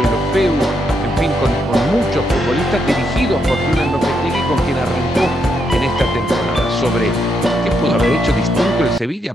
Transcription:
Already playing: lead electric guitar B5
0.02 picked electric bass G1, distorted electric guitar G2 D3 G3 B3 D4 G4, grand piano G4 B4 D5, kick, open hi-hat, shaker
0.32 picked electric bass G1, distorted electric guitar G3 B3 D4 G4, open hi-hat, shaker
0.44 distorted electric guitar G3 B3 D4 G4
0.59 picked electric bass G1, distorted electric guitar G2 D3 G3 B3 D4 G4, grand piano G4 B4 D5, snare, open hi-hat, shaker
0.74 distorted electric guitar G3 B3 D4 G4
0.88 picked electric bass G1, distorted electric guitar G3 B3 D4 G4, muted distorted electric guitar stroke, kick, open hi-hat, shaker
1.03 distorted electric guitar G3 B3 D4 G4, muted distorted electric guitar stroke
1.16 picked electric bass G1, grand piano G4 B4 D5, kick, open hi-hat, shaker
1.30 distorted electric guitar G3 B3 D4 G4
1.45 distorted electric guitar G3 B3 D4 G4, grand piano E5, kick, open hi-hat, shaker
1.60 muted distorted electric guitar stroke
1.72 picked electric bass G1, distorted electric guitar G2 D3 G3, grand piano G4 B4 D5 F#5, snare, open hi-hat, shaker
1.76 distorted electric guitar B3 D4 G4
1.88 distorted electric guitar G3 B3 D4 G4
2.00 picked electric bass F#1, distorted electric guitar G3 B3 D4 G4, grand piano G5, open hi-hat, shaker
2.16 distorted electric guitar G3 B3 D4 G4
2.29 picked electric bass F1, distorted electric guitar F2 C3 F3 A3 C4 F4, grand piano F4 A4 C5, kick, crash, shaker
2.57 picked electric bass F1, distorted electric guitar F3 A3 C4 F4, open hi-hat, shaker
2.72 distorted electric guitar F3 A3 C4 F4
2.85 picked electric bass F1, distorted electric guitar F2 C3 F3 A3 C4 F4, grand piano F4 A4 D5, lead electric guitar E5, snare, open hi-hat, shaker
3.01 distorted electric guitar F3 A3 C4 F4
3.15 picked electric bass F1, distorted electric guitar F3 A3 C4 F4, muted distorted electric guitar stroke, kick, open hi-hat, shaker
3.30 distorted electric guitar F3 A3 C4 F4, muted distorted electric guitar stroke
3.44 picked electric bass F1, grand piano F4 A4 C5, kick, open hi-hat, shaker
3.48 lead electric guitar F5
3.60 distorted electric guitar F3 A3 C4 F4
3.73 picked electric bass F1, distorted electric guitar F3 A3 C4, lead electric guitar A5, kick, open hi-hat, shaker
3.78 distorted electric guitar F4
3.86 muted distorted electric guitar stroke
4.01 picked electric bass F1, distorted electric guitar F2 C3 F3 A3, grand piano F4 A4 C5, snare, open hi-hat, shaker
4.05 distorted electric guitar C4 F4
4.17 distorted electric guitar F3 A3 C4 F4
4.29 distorted electric guitar F3 A3 C4 F4, open hi-hat, shaker
4.35 lead electric guitar B5
4.43 distorted electric guitar F3 A3 C4 F4
4.57 picked electric bass F1, distorted electric guitar F2 C3 F3 A3 C4 F4, grand piano F4 A4 C5, kick, open hi-hat, shaker
4.85 picked electric bass F1, distorted electric guitar F3 A3 C4, open hi-hat, shaker
4.90 distorted electric guitar F4
5.00 distorted electric guitar F3 A3 C4 F4
5.15 picked electric bass F1, distorted electric guitar F2 C3 F3 A3 C4, grand piano F4 A4 C5, lead electric guitar A5, snare, open hi-hat, shaker
5.19 distorted electric guitar F4
5.29 distorted electric guitar F3 A3 C4 F4
5.43 picked electric bass F1, distorted electric guitar F3 A3 C4 F4, muted distorted electric guitar stroke, kick, open hi-hat, shaker
5.57 distorted electric guitar F3 A3 C4 F4, muted distorted electric guitar stroke
5.62 lead electric guitar G5
5.70 picked electric bass F1, grand piano F4 A4, lead electric guitar B5, kick, open hi-hat, shaker
5.74 grand piano C5
5.85 distorted electric guitar F3 A3 C4 F4
5.96 distorted electric guitar F3, lead electric guitar B5 C6, shaker
6.01 distorted electric guitar A3 C4 F4, kick, open hi-hat
6.15 muted distorted electric guitar stroke
6.28 picked electric bass A1, distorted electric guitar F2 C3 F3 A3 C4 F4, grand piano F4 A4 C5, snare, open hi-hat, shaker
6.41 distorted electric guitar F3 A3 C4 F4
6.56 picked electric bass A#1, distorted electric guitar A#2 F3 A#3 D4 F4 A#4, grand piano F4 A#4 D5, lead electric guitar D6, kick, open hi-hat, shaker
6.70 distorted electric guitar A#3 D4 F4 A#4
6.85 picked electric bass A#1, distorted electric guitar A#2 F3 A#3 D4 F4 A#4, open hi-hat, shaker
7.02 snare
7.13 picked electric bass A#1, distorted electric guitar A#3 D4 F4 A#4, open hi-hat, shaker
7.28 distorted electric guitar A#3 D4 F4 A#4
7.42 picked electric bass A#1, distorted electric guitar A#2 F3 A#3 D4 F4 A#4, grand piano F4 A#4 D5, snare, open hi-hat, shaker
7.46 lead electric guitar D5
7.55 distorted electric guitar A#3 D4 F4 A#4
7.70 picked electric bass A#1, distorted electric guitar A#3 D4 F4 A#4, muted distorted electric guitar stroke, kick, open hi-hat, shaker
7.85 distorted electric guitar A#3 D4 F4 A#4, muted distorted electric guitar stroke
7.99 picked electric bass A#1, grand piano F4 A#4 D5, kick, open hi-hat, shaker
8.03 lead electric guitar E5
8.13 distorted electric guitar A#3 D4 F4 A#4
8.27 picked electric bass A#1, distorted electric guitar A#3 D4 F4, kick, open hi-hat, shaker
8.31 distorted electric guitar A#4
8.44 muted distorted electric guitar stroke
8.55 picked electric bass A#1, distorted electric guitar A#2 F3 A#3 D4, grand piano F4 A#4 D5, lead electric guitar D5, snare, open hi-hat, shaker
8.59 distorted electric guitar F4 A#4
8.70 distorted electric guitar A#3 D4 F4 A#4
8.85 distorted electric guitar A#3 D4 F4 A#4, open hi-hat

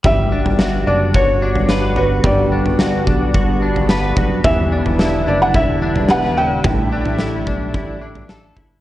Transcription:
0.04 analog synth bass G1, analog synth pad D3 G3 B3 F#4, clean electric guitar G3, felt piano E5, kick, floor tom
0.32 clean electric guitar D4
0.46 analog synth bass G1, floor tom
0.59 clean electric guitar F#4, snare
0.87 analog synth bass F#1, clean electric guitar D4, felt piano D5
1.14 analog synth bass G1, clean electric guitar F#4, felt piano C#5, kick, floor tom
1.42 clean electric guitar D4
1.55 floor tom
1.69 clean electric guitar B4, snare
1.96 clean electric guitar F#4, felt piano B4, floor tom
2.24 analog synth bass G1, clean electric guitar G3, felt piano D5, kick, floor tom
2.52 clean electric guitar D4
2.66 analog synth bass G1, floor tom
2.79 clean electric guitar F#4, snare
3.07 analog synth bass B1, clean electric guitar D4, kick
3.34 analog synth bass G1, clean electric guitar F#4, kick, floor tom
3.62 clean electric guitar D4
3.76 floor tom
3.89 clean electric guitar B4, snare
4.17 analog synth bass F#1, clean electric guitar F#4, kick, floor tom
4.44 analog synth bass E1, analog synth pad D3 E4, clean electric guitar E3, felt piano E5, kick, floor tom
4.72 clean electric guitar D4
4.86 analog synth bass E1, floor tom
4.99 clean electric guitar E4, snare
5.27 analog synth bass F#1, clean electric guitar D4, felt piano D5
5.42 felt piano F#5
5.54 analog synth bass E1, clean electric guitar E4, felt piano E5, kick, floor tom
5.82 clean electric guitar D4
5.96 floor tom
6.09 clean electric guitar B4, felt piano F#5, snare
6.37 clean electric guitar E4, felt piano G5
6.64 analog synth bass A1, clean electric guitar A2, analog synth pad G3 A3 E4, kick, floor tom
6.92 clean electric guitar D4
7.05 analog synth bass A1, floor tom
7.19 clean electric guitar E4, snare
7.47 analog synth bass B1, clean electric guitar D4, kick
7.74 analog synth bass A1, clean electric guitar E4, kick, floor tom
8.01 clean electric guitar D4
8.15 floor tom
8.29 clean electric guitar A4, snare
8.56 analog synth bass G1, clean electric guitar E4, kick, floor tom

